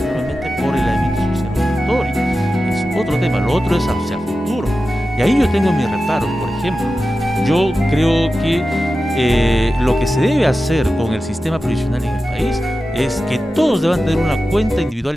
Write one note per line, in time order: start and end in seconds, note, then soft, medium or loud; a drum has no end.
0.00 0.73 D#2 medium
0.00 0.57 D#3 soft
0.00 0.55 A3 medium
0.00 0.55 C#4 medium
0.00 0.55 F#4 medium
0.00 0.43 D#5 medium
0.18 shaker soft
0.42 0.62 F#5 medium
0.57 1.13 F#3 medium
0.57 1.13 C4 medium
0.57 1.13 E4 medium
0.57 1.37 G#5 loud
0.57 shaker medium
0.77 1.51 G#1 medium
0.77 1.53 G#2 medium
0.77 shaker medium
0.97 shaker soft
1.16 1.41 F#3 medium
1.16 1.42 C4 medium
1.16 1.42 E4 medium
1.16 shaker medium
1.36 shaker medium
1.54 2.28 C#2 medium
1.54 2.31 C#3 medium
1.54 1.94 F#3 medium
1.54 1.94 B3 medium
1.54 1.94 E4 medium
1.54 shaker medium
1.59 1.79 G#5 loud
1.75 2.15 F#5 loud
1.75 shaker soft
2.13 2.50 F#3 medium
2.13 2.50 B3 medium
2.13 2.50 E4 medium
2.13 2.32 F#5 medium
2.13 shaker medium
2.32 3.06 G#1 medium
2.32 3.09 G#2 medium
2.32 2.56 G#5 loud
2.32 shaker medium
2.52 3.08 F#3 medium
2.52 3.08 B3 medium
2.52 3.08 E4 medium
2.52 2.95 F#5 medium
2.52 shaker soft
2.71 shaker medium
2.91 3.15 E5 medium
2.91 shaker medium
3.10 3.84 B1 medium
3.10 3.68 B3 medium
3.10 3.65 D4 medium
3.10 3.65 A4 medium
3.10 3.66 C#5 medium
3.10 3.53 F#5 loud
3.10 shaker medium
3.29 shaker soft
3.49 3.72 A5 loud
3.49 shaker medium
3.68 4.24 G#3 medium
3.68 4.24 D4 medium
3.68 4.24 F#4 medium
3.68 4.20 B5 loud
3.68 shaker medium
3.87 4.61 E2 medium
3.87 4.63 E3 medium
3.87 shaker medium
4.07 shaker soft
4.27 4.52 G#3 medium
4.27 4.52 D4 medium
4.27 4.52 F#4 medium
4.27 shaker medium
4.46 shaker medium
4.65 5.39 A1 medium
4.65 5.41 A2 medium
4.65 5.04 G#3 medium
4.65 5.04 C#4 medium
4.65 5.04 F#4 medium
4.65 4.85 G#5 medium
4.65 shaker medium
4.85 5.47 F#5 loud
4.85 shaker soft
5.23 5.59 G#3 medium
5.23 5.59 C#4 medium
5.23 5.59 F#4 medium
5.23 shaker medium
5.42 6.16 E2 medium
5.42 6.18 E3 medium
5.42 5.86 G#5 loud
5.42 shaker medium
5.62 6.17 G#3 medium
5.62 6.17 C#4 medium
5.62 6.17 F#4 medium
5.62 shaker soft
5.85 6.25 A5 loud
6.01 shaker medium
6.19 6.93 A#1 loud
6.19 6.96 A#2 medium
6.19 6.59 G#3 medium
6.19 6.59 C#4 medium
6.19 6.59 F4 medium
6.19 6.64 A#5 loud
6.19 shaker medium
6.40 shaker soft
6.59 7.00 G#5 loud
6.59 shaker medium
6.78 7.34 G3 medium
6.78 7.34 B3 medium
6.78 7.34 C#4 medium
6.78 shaker medium
6.97 7.71 A1 medium
6.97 7.73 A2 medium
6.97 shaker medium
7.01 7.17 G5 loud
7.16 7.54 G5 loud
7.16 shaker soft
7.36 7.72 G3 medium
7.36 7.72 B3 medium
7.36 7.72 C#4 medium
7.36 shaker medium
7.55 shaker medium
7.74 8.48 G#1 loud
7.74 8.51 G#2 medium
7.74 8.30 G3 medium
7.74 8.30 C4 medium
7.74 shaker medium
7.79 8.00 F5 medium
7.94 shaker soft
7.98 8.35 D#5 loud
8.32 8.69 G3 medium
8.32 8.69 C4 medium
8.32 8.69 D4 medium
8.32 shaker medium
8.37 8.58 D#5 medium
8.52 9.25 D#2 medium
8.52 9.28 D#3 medium
8.52 shaker medium
8.56 8.96 F5 loud
8.71 9.26 G3 medium
8.71 9.26 C4 medium
8.71 9.27 D4 medium
8.71 shaker soft
8.95 9.35 G5 loud
9.10 shaker medium
9.29 10.02 F1 medium
9.29 10.05 F3 medium
9.29 9.68 A3 medium
9.29 9.69 D#4 medium
9.29 9.69 G4 medium
9.29 shaker medium
9.34 10.67 A5 medium
9.49 shaker soft
9.87 10.43 A3 medium
9.87 10.43 D#4 medium
9.87 10.43 G4 medium
9.87 shaker medium
10.07 10.80 C2 medium
10.07 10.82 C3 medium
10.07 shaker medium
10.26 shaker soft
10.46 10.71 A3 medium
10.46 10.71 D#4 medium
10.46 10.71 G4 medium
10.64 shaker medium
10.83 11.57 E2 loud
10.83 11.60 E3 medium
10.83 11.01 G#3 medium
10.83 11.01 C#4 medium
10.83 11.01 F#4 medium
10.83 shaker medium
11.03 11.59 G#3 medium
11.03 11.59 C#4 medium
11.03 11.59 F#4 medium
11.03 shaker soft
11.42 shaker medium
11.61 12.35 B1 medium
11.61 12.37 B2 medium
11.61 12.14 G#3 soft
11.61 12.14 C#4 medium
11.61 12.14 F#4 medium
11.61 shaker medium
11.81 shaker soft
11.99 shaker medium
12.05 12.20 G#5 medium
12.19 shaker medium
12.23 12.44 F#5 medium
12.38 13.12 A1 medium
12.38 13.14 A3 medium
12.38 12.77 C4 soft
12.38 12.78 G4 medium
12.38 12.78 B4 medium
12.38 12.60 G5 medium
12.38 shaker medium
12.58 12.82 F#5 medium
12.58 shaker soft
12.81 13.01 E5 medium
12.97 13.52 C4 medium
12.97 13.52 F#4 medium
12.97 13.52 A#4 medium
12.97 13.17 D5 medium
12.97 shaker medium
13.16 13.89 G#1 medium
13.16 13.91 G#3 medium
13.16 shaker medium
13.20 13.54 D#5 medium
13.35 shaker soft
13.54 13.92 C4 medium
13.54 13.93 F#4 medium
13.54 13.93 A#4 medium
13.54 shaker medium
13.74 shaker medium
13.93 14.67 G1 loud
13.93 14.70 G3 medium
13.93 14.10 D4 medium
13.93 14.11 F#4 soft
13.93 14.11 B4 medium
13.93 14.13 E5 medium
13.93 shaker medium
14.12 14.68 D4 medium
14.12 14.68 F#4 medium
14.12 14.68 B4 medium
14.12 14.50 F#5 medium
14.12 shaker soft
14.31 shaker medium
14.51 shaker medium
14.70 14.93 D2 medium
14.70 14.93 D3 medium
14.70 14.93 D4 medium
14.70 14.93 F#4 soft
14.70 14.93 B4 medium
14.70 shaker medium
14.89 shaker soft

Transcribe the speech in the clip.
enormemente por el aislamiento social obligatorio. Es otro tema. Lo otro es hacia futuro. Y ahí yo tengo mis reparos. Por ejemplo, yo creo que eh, lo que se debe hacer con el sistema provisional en el país es que todos deban tener una cuenta individual